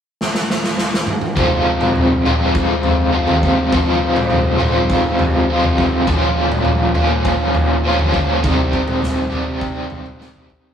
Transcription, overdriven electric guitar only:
1.36 2.29 F2 medium
1.36 2.24 C3 medium
1.36 2.27 F3 medium
1.36 2.27 G#3 medium
1.36 2.26 C4 medium
1.36 2.25 F4 medium
2.26 3.10 F2 medium
2.26 3.11 C3 medium
2.26 3.13 F3 medium
2.26 3.13 G#3 medium
2.26 3.14 C4 medium
2.26 3.15 F4 medium
3.12 3.70 F2 medium
3.12 3.70 C3 medium
3.12 3.74 F3 medium
3.12 3.71 G#3 medium
3.12 3.75 C4 medium
3.12 3.76 F4 medium
3.73 4.59 F2 medium
3.73 4.60 C3 medium
3.73 4.60 F3 medium
3.73 4.59 G#3 medium
3.73 4.59 C4 medium
3.73 4.57 F4 medium
4.58 5.48 C3 medium
4.58 5.47 F3 medium
4.58 5.47 G#3 medium
4.58 5.52 C4 medium
4.58 5.46 F4 medium
4.62 5.48 F2 medium
5.49 6.06 F2 medium
5.49 6.07 C3 medium
5.49 6.07 F3 medium
5.49 6.08 G#3 medium
5.49 6.10 C4 medium
5.49 6.08 F4 medium
6.07 6.94 A#2 medium
6.07 6.94 F3 medium
6.07 6.96 A#3 medium
6.07 6.94 C#4 medium
6.07 6.93 F4 medium
6.94 7.82 A#2 medium
6.94 7.83 F3 medium
6.94 7.86 A#3 medium
6.94 7.82 C#4 medium
6.94 7.82 F4 medium
7.84 8.41 A#2 medium
7.84 8.42 F3 medium
7.84 8.44 A#3 medium
7.84 8.43 C#4 medium
7.84 8.43 F4 medium
8.43 9.29 C3 medium
8.43 9.30 D#3 medium
8.43 9.30 G3 medium
8.43 9.30 C4 medium
8.43 9.29 G4 medium
9.30 10.18 C3 medium
9.30 10.18 D#3 medium
9.30 10.18 G3 medium
9.30 10.18 C4 medium
9.30 10.17 G4 medium
10.19 10.73 C3 medium
10.19 10.73 D#3 medium
10.19 10.73 G3 medium
10.19 10.73 C4 medium
10.19 10.73 G4 medium

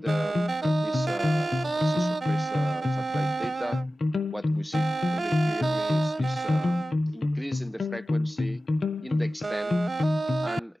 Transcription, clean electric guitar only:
0.06 0.22 D#3 medium
0.35 0.51 F3 medium
0.65 0.81 D#3 medium
0.94 1.10 C3 medium
1.24 1.39 D#3 medium
1.52 1.68 C3 medium
1.81 1.89 D#3 medium
1.97 2.12 F3 medium
2.26 2.42 D#3 medium
2.55 2.71 D3 medium
2.85 3.01 C3 medium
3.14 3.30 D3 medium
3.44 muted clean electric guitar stroke medium
3.72 3.88 C3 medium
4.01 4.09 D#3 medium
4.14 4.31 G3 medium
4.44 4.60 D#3 medium
4.74 4.90 D#3 medium
5.03 5.19 F3 medium
5.32 5.48 D#3 medium
5.61 5.77 C3 medium
5.90 6.06 D#3 medium
6.20 6.35 C3 medium
6.49 6.57 D#3 medium
6.64 6.80 F3 medium
6.92 7.08 D#3 medium
7.22 7.38 D3 medium
7.52 7.68 C3 medium
7.80 7.96 G3 medium
8.09 8.25 D#3 medium
8.38 8.55 C3 medium
8.68 8.76 D#3 medium
8.82 8.98 G3 medium
9.11 9.27 D#3 medium
9.41 muted clean electric guitar stroke medium
9.71 9.87 F3 medium
10.00 10.16 D#3 medium
10.29 10.45 C3 medium

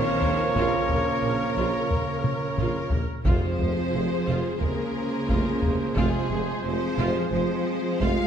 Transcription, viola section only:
0.00 0.19 F4 medium
0.00 3.03 A#4 medium
0.22 0.30 A#3 soft
0.56 0.87 F4 medium
0.89 0.97 A#3 soft
1.22 1.30 C#4 soft
1.56 1.88 F4 medium
1.90 1.98 A#3 soft
2.58 2.90 F4 medium
2.92 3.00 A#3 soft
3.24 3.57 F4 medium
3.24 8.27 G#4 medium
3.59 3.67 G#3 soft
3.93 4.01 C4 soft
4.26 4.58 F4 medium
4.61 4.69 G#3 medium
5.28 5.61 F4 medium
5.62 5.70 G#3 soft
5.97 6.29 F4 medium
6.30 6.38 G#3 soft
6.64 6.72 C4 soft
6.98 7.30 F4 medium
7.33 7.41 G#3 medium
8.01 8.27 F4 medium

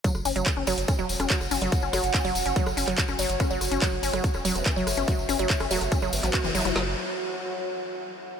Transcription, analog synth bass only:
0.15 0.22 F#1 medium
0.25 0.32 F#1 loud
0.36 0.43 F#1 medium
0.57 0.63 F#1 medium
0.67 0.74 F#1 loud
0.78 0.84 F#1 medium
0.99 1.05 E1 medium
1.09 1.16 E1 loud
1.20 1.26 E1 medium
1.41 1.47 F#1 medium
1.51 1.58 F#1 loud
1.62 1.68 F#1 medium
1.83 1.89 F#1 medium
1.93 2.00 F#1 medium
2.04 2.10 F#1 medium
2.25 2.31 F#1 medium
2.35 2.42 E1 medium
2.46 2.52 F#1 medium
2.67 2.73 F#1 medium
2.77 2.84 F#1 loud
2.88 2.94 F#1 medium
3.09 3.15 F#1 medium
3.19 3.26 F#1 loud
3.30 3.36 F#1 loud
3.51 3.57 F#1 medium
3.61 3.68 F#1 loud
3.72 3.78 F#1 medium
3.92 3.99 F#1 medium
4.03 4.10 F#1 loud
4.13 4.20 F#1 medium
4.34 4.41 E1 medium
4.45 4.52 E1 loud
4.55 4.62 E1 loud
4.76 4.83 F#1 medium
4.87 4.94 F#1 loud
4.97 5.04 F#1 medium
5.18 5.25 F#1 medium
5.29 5.36 F#1 loud
5.39 5.46 F#1 loud
5.60 5.67 F#1 medium
5.71 5.77 E1 loud
5.81 5.88 F#1 medium
6.02 6.09 F#1 medium
6.13 6.19 G1 loud
6.23 6.30 A1 loud
6.44 6.51 F#1 medium
6.55 6.61 F#1 loud
6.65 6.72 F#1 loud
6.76 6.95 F#1 medium

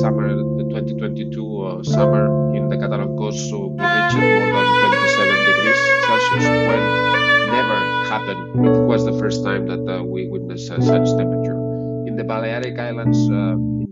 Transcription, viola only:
3.80 4.13 F4 medium
4.18 4.51 A4 medium
4.54 4.93 B4 loud
4.92 5.30 C#5 medium
5.29 5.68 D5 medium
5.66 6.04 C#5 medium
6.02 6.39 B4 loud
6.40 6.70 A4 medium
6.69 6.78 A#4 medium
6.76 7.15 B4 medium
7.14 7.50 D5 medium
7.51 8.29 B4 medium

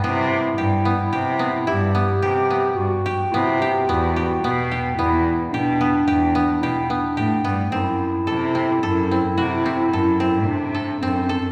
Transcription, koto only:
0.00 0.85 B3 medium
0.00 0.58 G4 medium
0.58 1.12 G4 medium
0.85 1.39 B3 medium
1.13 2.22 G4 medium
1.39 1.94 B3 medium
1.67 3.93 E4 medium
1.95 2.50 B3 medium
2.22 3.05 G4 medium
2.51 3.33 B3 medium
3.06 3.61 G4 medium
3.34 3.88 B3 medium
3.62 4.16 G4 medium
3.89 4.44 B3 medium
4.16 4.71 G4 medium
4.44 4.98 B3 medium
4.72 5.53 G4 medium
4.99 5.80 B3 medium
5.54 6.07 G4 medium
5.81 6.35 B3 medium
6.08 6.63 G4 medium
6.35 6.90 B3 medium
6.63 7.17 G4 medium
6.90 7.44 B3 medium
7.17 9.21 G4 medium
7.44 7.78 B3 medium
7.72 8.54 C4 medium
8.27 8.83 A4 medium
8.55 9.11 C4 medium
8.83 9.93 A4 medium
9.11 9.65 C4 medium
9.38 11.49 F#4 medium
9.66 10.20 C4 medium
9.93 10.74 A4 medium
10.20 11.02 C4 medium
10.75 11.29 A4 medium
11.03 11.52 C4 medium
11.29 11.52 A4 medium

